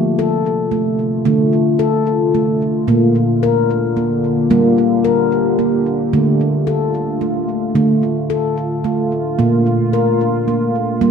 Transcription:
0.00 1.24 C3 medium
0.00 1.23 F3 medium
0.00 0.18 A3 medium
0.00 2.85 A3 medium
0.00 4.46 F4 medium
0.19 0.73 A4 medium
0.71 1.24 A3 medium
1.25 7.72 D3 medium
1.25 2.85 D3 medium
1.25 1.80 A3 medium
1.79 2.34 A4 medium
2.35 2.89 A3 medium
2.88 4.47 A#2 medium
2.88 3.42 A#3 medium
2.88 6.10 A#3 medium
3.43 3.97 A#4 medium
3.97 4.50 A#3 medium
4.50 6.10 G3 medium
4.50 5.05 A#3 medium
4.50 6.12 G4 medium
5.05 5.59 A#4 medium
5.59 6.13 A#3 medium
6.13 7.73 D3 medium
6.13 7.74 A3 medium
6.13 6.68 A3 medium
6.13 7.74 F4 medium
6.67 7.22 A4 medium
7.21 7.74 A3 soft
7.74 11.11 D3 medium
7.74 9.35 D3 medium
7.74 9.37 A3 medium
7.74 8.30 A3 medium
7.74 10.98 F4 medium
8.30 8.84 A4 medium
8.84 9.39 A3 medium
9.39 10.99 A#2 medium
9.39 9.93 A#3 medium
9.39 11.11 A#3 medium
9.93 10.48 A#4 medium
10.48 11.00 A#3 medium
11.01 11.11 G3 medium
11.01 11.11 A#3 medium

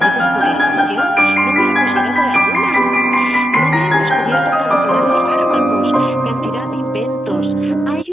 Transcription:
0.01 0.39 F2 medium
0.01 0.20 G#5 medium
0.01 0.21 G#6 loud
0.20 0.39 F5 medium
0.20 0.40 F6 medium
0.41 1.15 D4 soft
0.41 1.14 G#4 medium
0.41 0.60 G5 medium
0.41 0.60 G6 medium
0.60 0.79 G#5 medium
0.60 0.80 G#6 loud
0.78 0.98 G5 medium
0.78 0.98 G6 medium
0.98 1.16 F5 medium
0.98 1.17 F6 medium
1.17 1.54 G2 medium
1.17 1.35 D6 medium
1.17 1.36 D7 loud
1.36 1.55 C6 medium
1.36 1.56 C7 medium
1.56 2.31 B3 soft
1.56 2.31 G4 medium
1.56 1.75 B5 medium
1.56 1.76 B6 medium
1.76 1.95 G#5 medium
1.76 1.96 G#6 medium
1.96 2.15 G5 medium
1.96 2.15 G6 medium
2.16 2.34 B5 medium
2.16 2.34 B6 medium
2.34 2.72 F2 medium
2.34 2.53 D6 medium
2.34 2.53 D7 loud
2.55 2.73 C6 medium
2.55 2.74 C7 loud
2.74 3.50 B3 soft
2.74 3.51 G4 medium
2.74 2.93 B5 medium
2.74 2.94 B6 loud
2.93 3.13 D6 medium
2.93 3.13 D7 loud
3.13 3.32 C6 medium
3.13 3.33 C7 medium
3.34 3.52 B5 medium
3.34 3.53 B6 medium
3.54 3.92 D#2 medium
3.54 3.72 C6 medium
3.54 3.73 C7 loud
3.72 3.91 A#5 medium
3.72 3.92 A#6 medium
3.91 4.69 C4 soft
3.91 4.69 G4 soft
3.91 4.11 G#5 medium
3.91 4.12 G#6 medium
4.11 4.31 G5 medium
4.11 4.32 G6 medium
4.32 4.51 F5 medium
4.32 4.52 F6 medium
4.52 4.71 D#5 medium
4.52 4.72 D#6 medium
4.70 5.10 F2 medium
4.70 4.90 D5 medium
4.70 4.91 D6 loud
4.89 5.10 C5 medium
4.89 5.10 C6 medium
5.09 5.49 C4 soft
5.09 5.49 F4 soft
5.09 5.30 D5 medium
5.09 5.31 D6 medium
5.29 5.51 D#5 medium
5.29 5.52 D#6 medium
5.50 5.95 G2 medium
5.50 5.92 G3 soft
5.50 5.92 B3 soft
5.50 5.92 F4 soft
5.50 5.93 D5 medium
5.50 5.95 D6 medium
5.94 6.38 C3 medium
5.94 8.04 C5 medium
5.94 8.04 C6 medium
6.40 7.24 C4 soft
6.40 7.24 D#4 soft
7.28 7.69 G2 medium
7.70 8.04 C4 soft
7.70 8.04 D#4 soft

